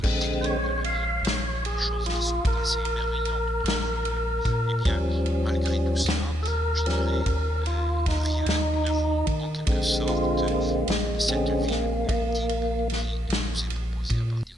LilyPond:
<<
  \new Staff \with { instrumentName = "Tonewheel organ" } { \time 12/8 \key ees \major \tempo 4. = 50 r8 <c'' des''>8 f''8 des''8 aes'8 f'8 bes'2. | r2 <a' bes'>4. f'8 ees'8 ees'4 r8 | r8 f'8 bes8 aes8 des'8 bes8 <a bes>4 r2 | }
  \new Staff \with { instrumentName = "Tonewheel organ" } { \clef bass \time 12/8 \key ees \major <d aes c'>8 r1 r4. | <f g des'>4. r4 <f g des'>8 r2. | <d aes c'>4. r8 <d aes c'>8 r2. r8 | }
  \new Staff \with { instrumentName = "Analog synth bass" } { \clef bass \time 12/8 \key ees \major bes,,4. bes,,4. bes,,4. bes,,4 bes,8 | ees,4. ees,4. ees,4. ees,4 ees8 | bes,,4. bes,,4. bes,,4. bes,,4 bes,8 | }
  \new DrumStaff \with { instrumentName = "Drums" } \drummode { \time 12/8 <cymc bd>8 cymr8 cymr8 <cymr sn>8 cymr8 <cymr sn>8 <bd cymr>8 cymr8 cymr8 <cymr sn>8 cymr8 <bd cymr>8 | <bd cymr>8 cymr8 cymr8 <cymr sn>8 cymr8 <cymr sn>8 <bd cymr>8 cymr8 <bd cymr sn>8 <cymr sn>8 cymr8 <bd cymr>8 | <bd cymr>8 cymr8 cymr8 <cymr sn>8 cymr8 <cymr sn>8 <bd cymr>8 cymr8 <cymr sn>8 <cymr sn>8 cymr8 <bd cymr>8 | }
>>